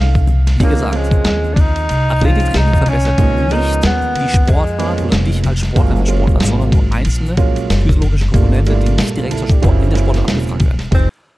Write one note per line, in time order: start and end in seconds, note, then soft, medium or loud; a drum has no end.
0.00 0.57 C2 medium
0.00 0.24 D#3 medium
0.00 0.24 A3 medium
0.00 0.24 C#4 medium
0.00 0.57 F5 medium
0.15 kick medium
0.15 shaker medium
0.27 high conga medium
0.27 low conga medium
0.27 shaker soft
0.47 snare soft
0.47 ride medium
0.47 shaker soft
0.60 1.21 C#2 medium
0.60 0.84 F3 medium
0.60 0.84 G#3 medium
0.60 0.98 A#3 medium
0.60 0.84 C4 medium
0.60 0.84 C#4 medium
0.60 0.84 D#4 medium
0.60 kick loud
0.60 ride medium
0.60 shaker medium
0.79 shaker soft
0.91 1.81 F3 medium
0.91 1.81 G#3 medium
0.91 1.81 C4 medium
0.91 1.81 C#4 medium
0.91 1.81 F4 medium
0.91 ride medium
0.91 shaker soft
0.96 1.55 G#3 medium
1.11 kick medium
1.11 shaker soft
1.25 1.86 D#2 medium
1.25 snare loud
1.25 hi-hat pedal soft
1.25 ride medium
1.25 shaker medium
1.44 high conga medium
1.44 shaker soft
1.54 1.62 D4 medium
1.54 kick medium
1.54 ride medium
1.58 2.26 D#4 loud
1.58 low conga medium
1.58 shaker soft
1.76 ride soft
1.76 shaker soft
1.89 2.51 C2 medium
1.89 ride medium
1.89 shaker medium
2.10 shaker soft
2.21 2.86 F3 medium
2.21 2.87 G#3 medium
2.21 2.87 C4 medium
2.21 2.87 C#4 medium
2.21 2.87 D#4 medium
2.21 2.58 F4 loud
2.21 kick medium
2.21 ride medium
2.21 shaker soft
2.40 ride soft
2.40 high conga medium
2.40 shaker soft
2.54 3.15 C2 medium
2.54 2.90 D#4 medium
2.54 snare medium
2.54 hi-hat pedal soft
2.54 ride medium
2.54 shaker medium
2.73 kick medium
2.73 shaker soft
2.86 3.54 C#4 loud
2.86 ride medium
2.86 high conga medium
2.86 low conga medium
2.86 shaker soft
3.05 snare soft
3.05 ride soft
3.05 shaker soft
3.18 3.80 C#2 medium
3.18 3.42 F3 medium
3.18 3.42 G#3 medium
3.18 3.42 A#3 medium
3.18 3.42 B3 medium
3.18 3.43 D#4 medium
3.18 kick loud
3.18 ride medium
3.18 shaker medium
3.37 shaker soft
3.49 4.39 F3 medium
3.49 4.39 G#3 medium
3.49 4.40 B3 medium
3.49 4.40 C#4 medium
3.49 3.84 D#4 medium
3.49 4.39 A#4 medium
3.49 ride medium
3.49 shaker soft
3.69 shaker soft
3.82 4.44 D#2 medium
3.82 4.52 B3 medium
3.82 snare loud
3.82 hi-hat pedal soft
3.82 ride medium
3.82 shaker medium
4.02 high conga medium
4.02 shaker soft
4.15 ride medium
4.15 low conga medium
4.15 shaker soft
4.34 kick loud
4.34 ride soft
4.34 shaker soft
4.47 5.09 F2 medium
4.47 5.13 G#3 medium
4.47 kick medium
4.47 ride medium
4.47 shaker medium
4.67 shaker soft
4.79 5.44 F3 medium
4.79 5.44 G#3 medium
4.79 5.44 A#3 medium
4.79 5.45 B3 medium
4.79 5.45 C#4 medium
4.79 ride medium
4.79 shaker soft
4.98 ride soft
4.98 high conga medium
4.98 shaker soft
5.12 5.73 F1 medium
5.12 snare medium
5.12 hi-hat pedal soft
5.12 ride medium
5.12 shaker medium
5.32 shaker soft
5.44 ride medium
5.44 high conga medium
5.44 low conga medium
5.44 shaker soft
5.63 snare soft
5.63 ride soft
5.63 shaker soft
5.75 6.37 F#1 loud
5.75 5.99 F#3 medium
5.75 5.99 G#3 medium
5.75 6.00 A#3 medium
5.75 6.00 C#4 medium
5.75 6.00 F4 medium
5.75 kick loud
5.75 ride medium
5.75 shaker medium
5.96 shaker soft
6.07 6.96 F#3 medium
6.07 6.96 G#3 medium
6.07 6.97 A#3 medium
6.07 6.97 C#4 medium
6.07 6.97 F4 medium
6.07 ride medium
6.07 shaker soft
6.27 kick medium
6.27 shaker soft
6.40 7.03 G#1 medium
6.40 snare loud
6.40 hi-hat pedal soft
6.40 ride medium
6.40 shaker medium
6.61 high conga medium
6.61 shaker soft
6.72 kick loud
6.72 ride medium
6.72 low conga medium
6.72 shaker soft
6.92 ride soft
6.92 shaker soft
7.05 7.67 A#1 medium
7.05 ride medium
7.05 shaker medium
7.26 shaker soft
7.37 8.02 F#3 medium
7.37 8.02 G#3 medium
7.37 8.03 A#3 medium
7.37 8.03 C#4 medium
7.37 8.03 F4 medium
7.37 kick medium
7.37 ride medium
7.37 shaker soft
7.56 ride soft
7.56 high conga medium
7.56 shaker soft
7.70 8.31 F#1 medium
7.70 snare loud
7.70 hi-hat pedal soft
7.70 ride medium
7.70 shaker medium
7.89 kick medium
7.89 shaker soft
8.02 ride medium
8.02 high conga medium
8.02 low conga medium
8.02 shaker soft
8.21 snare soft
8.21 ride soft
8.21 shaker soft
8.33 8.96 G1 loud
8.33 8.57 G3 medium
8.33 8.57 A3 medium
8.33 8.58 A#3 medium
8.33 8.58 D4 medium
8.33 8.58 F4 medium
8.33 kick loud
8.33 ride medium
8.33 shaker medium
8.54 shaker soft
8.65 9.55 G3 medium
8.65 9.55 A3 medium
8.65 9.55 A#3 medium
8.65 8.99 D4 medium
8.65 8.75 E4 medium
8.65 ride medium
8.65 shaker soft
8.74 9.03 F4 medium
8.86 ride soft
8.86 shaker soft
8.98 9.60 A#1 medium
8.98 snare loud
8.98 hi-hat pedal soft
8.98 ride medium
8.98 shaker medium
9.18 9.31 C4 medium
9.18 9.30 F4 medium
9.18 high conga medium
9.18 shaker soft
9.31 9.49 E4 medium
9.31 9.49 A4 medium
9.31 ride medium
9.31 low conga medium
9.31 shaker soft
9.49 9.81 D4 medium
9.49 9.81 G4 medium
9.49 kick medium
9.49 ride soft
9.49 shaker soft
9.62 10.25 F#1 loud
9.62 9.90 C#3 medium
9.62 9.90 F#3 medium
9.62 9.90 A#3 medium
9.62 9.90 C4 medium
9.62 9.90 E4 loud
9.62 kick medium
9.62 ride medium
9.62 shaker medium
9.83 shaker soft
9.94 10.60 C#3 medium
9.94 10.60 F#3 medium
9.94 10.60 A#3 medium
9.94 10.60 C4 medium
9.94 10.60 E4 medium
9.94 ride medium
9.94 shaker soft
10.14 snare soft
10.14 ride soft
10.14 high conga medium
10.14 shaker soft
10.28 10.89 E1 medium
10.28 snare medium
10.28 hi-hat pedal soft
10.28 ride medium
10.28 shaker medium
10.48 shaker soft
10.60 kick medium
10.60 ride medium
10.60 high conga medium
10.60 low conga medium
10.60 shaker soft
10.79 snare soft
10.79 ride soft
10.79 shaker soft
10.91 11.09 F1 medium
10.91 11.09 D#3 medium
10.91 11.09 F3 medium
10.91 11.09 G#3 medium
10.91 11.09 C4 medium
10.91 11.08 C4 medium
10.91 11.09 D#4 medium
10.91 kick loud
10.91 ride medium
10.91 shaker medium